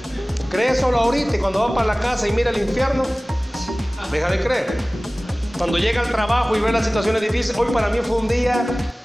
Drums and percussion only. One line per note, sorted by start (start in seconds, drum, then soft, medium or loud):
0.04 open hi-hat medium
0.29 kick loud
0.29 closed hi-hat medium
0.43 high conga medium
0.43 low conga medium
0.54 open hi-hat loud
0.68 closed hi-hat soft
0.79 kick loud
0.79 snare loud
0.79 closed hi-hat medium
0.93 high conga medium
0.93 low conga medium
1.04 open hi-hat medium
1.18 closed hi-hat soft
1.18 high conga loud
1.29 kick loud
1.29 closed hi-hat medium
1.43 closed hi-hat soft
1.54 open hi-hat loud
1.54 high conga medium
1.79 kick loud
1.79 snare loud
1.79 closed hi-hat medium
1.93 kick medium
1.93 closed hi-hat soft
2.04 open hi-hat loud
2.29 kick loud
2.29 closed hi-hat medium
2.43 low conga medium
2.54 open hi-hat loud
2.68 closed hi-hat soft
2.68 high conga loud
2.79 kick loud
2.79 snare loud
2.79 closed hi-hat medium
2.93 high conga loud
2.93 low conga medium
3.04 open hi-hat loud
3.18 closed hi-hat soft
3.29 kick loud
3.29 closed hi-hat medium
3.43 closed hi-hat soft
3.54 open hi-hat loud
3.54 high conga medium
3.79 kick loud
3.79 snare loud
3.79 closed hi-hat medium
3.93 closed hi-hat soft
4.04 open hi-hat medium
4.29 kick loud
4.29 closed hi-hat medium
4.42 high conga medium
4.42 low conga medium
4.54 open hi-hat loud
4.68 closed hi-hat soft
4.79 kick loud
4.79 snare loud
4.79 closed hi-hat medium
4.93 high conga loud
4.93 low conga medium
5.04 open hi-hat medium
5.17 closed hi-hat soft
5.17 high conga loud
5.29 kick loud
5.29 closed hi-hat medium
5.29 shaker soft
5.43 closed hi-hat soft
5.43 shaker soft
5.54 open hi-hat loud
5.54 high conga medium
5.54 shaker medium
5.68 shaker soft
5.79 kick loud
5.79 snare loud
5.79 closed hi-hat medium
5.79 shaker soft
5.93 kick medium
5.93 closed hi-hat soft
5.93 shaker soft
6.04 open hi-hat medium
6.04 shaker medium
6.18 shaker soft
6.29 kick loud
6.29 closed hi-hat medium
6.29 shaker soft
6.43 low conga medium
6.43 shaker soft
6.54 open hi-hat loud
6.54 shaker medium
6.68 closed hi-hat soft
6.68 high conga medium
6.68 shaker soft
6.79 kick loud
6.79 snare loud
6.79 closed hi-hat medium
6.79 shaker soft
6.93 high conga medium
6.93 low conga medium
6.93 shaker soft
7.04 open hi-hat medium
7.04 shaker medium
7.18 closed hi-hat medium
7.18 shaker soft
7.29 kick loud
7.29 closed hi-hat medium
7.29 shaker soft
7.43 closed hi-hat soft
7.43 shaker soft
7.54 open hi-hat loud
7.54 high conga medium
7.54 shaker medium
7.68 shaker soft
7.79 kick loud
7.79 snare loud
7.79 closed hi-hat medium
7.79 shaker soft
7.93 closed hi-hat soft
7.93 shaker soft
8.04 open hi-hat medium
8.04 shaker medium
8.18 shaker soft
8.29 kick loud
8.29 closed hi-hat medium
8.29 shaker soft
8.43 high conga medium
8.43 low conga medium
8.43 shaker soft
8.54 open hi-hat loud
8.54 shaker medium
8.68 closed hi-hat soft
8.68 shaker soft
8.79 kick loud
8.79 snare loud
8.79 closed hi-hat medium
8.79 shaker soft